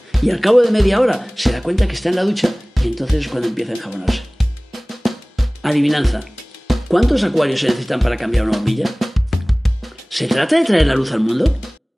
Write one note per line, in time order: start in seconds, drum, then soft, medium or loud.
0.14 kick medium
0.14 snare soft
0.14 hi-hat pedal medium
0.31 ride medium
0.47 hi-hat pedal medium
0.47 ride medium
0.64 snare soft
0.64 ride medium
0.80 kick medium
0.80 snare soft
0.80 hi-hat pedal medium
0.96 ride medium
1.13 hi-hat pedal medium
1.13 ride medium
1.29 ride medium
1.45 kick medium
1.45 snare loud
1.45 hi-hat pedal medium
1.63 ride medium
1.78 kick loud
1.78 hi-hat pedal medium
1.78 ride medium
1.94 ride medium
2.11 snare soft
2.11 hi-hat pedal medium
2.27 ride medium
2.43 snare loud
2.43 hi-hat pedal medium
2.43 ride medium
2.60 ride medium
2.77 kick medium
2.77 snare soft
2.77 hi-hat pedal medium
2.92 ride medium
3.09 kick medium
3.09 hi-hat pedal medium
3.09 ride medium
3.26 snare soft
3.26 ride medium
3.42 snare soft
3.42 hi-hat pedal medium
3.59 ride medium
3.75 hi-hat pedal medium
3.75 ride medium
3.92 ride medium
4.08 kick medium
4.08 snare loud
4.08 hi-hat pedal medium
4.24 ride medium
4.40 kick loud
4.40 hi-hat pedal medium
4.40 ride medium
4.57 ride medium
4.73 snare soft
4.73 hi-hat pedal medium
4.89 snare soft
4.89 ride medium
5.05 snare loud
5.05 hi-hat pedal medium
5.05 ride medium
5.22 ride medium
5.38 kick medium
5.38 snare soft
5.38 hi-hat pedal medium
5.55 ride medium
5.71 hi-hat pedal medium
5.71 ride medium
5.89 snare soft
5.89 ride medium
6.04 kick medium
6.04 snare soft
6.04 hi-hat pedal medium
6.21 ride medium
6.38 hi-hat pedal medium
6.38 ride medium
6.54 ride medium
6.70 kick medium
6.70 snare loud
6.70 hi-hat pedal medium
6.86 ride medium
7.03 kick loud
7.03 hi-hat pedal medium
7.03 ride medium
7.19 ride medium
7.35 snare soft
7.35 hi-hat pedal medium
7.52 ride medium
7.68 snare loud
7.68 hi-hat pedal medium
7.68 ride medium
7.85 ride medium
8.01 kick medium
8.01 hi-hat pedal medium
8.18 ride medium
8.34 kick medium
8.34 hi-hat pedal medium
8.52 snare medium
8.67 hi-hat pedal medium
8.67 mid tom medium
8.85 snare medium
9.01 snare medium
9.01 hi-hat pedal medium
9.16 kick medium
9.33 floor tom medium
9.33 hi-hat pedal medium
9.49 kick medium
9.65 kick medium
9.65 ride medium
9.83 snare soft
9.98 hi-hat pedal medium
9.98 ride medium
10.15 ride medium
10.30 snare medium
10.30 ride medium
10.63 hi-hat pedal medium
10.63 ride medium
10.80 kick medium
10.80 ride medium
10.96 ride medium
11.29 hi-hat pedal medium
11.29 ride medium
11.46 kick medium
11.46 ride medium
11.63 snare soft
11.63 ride medium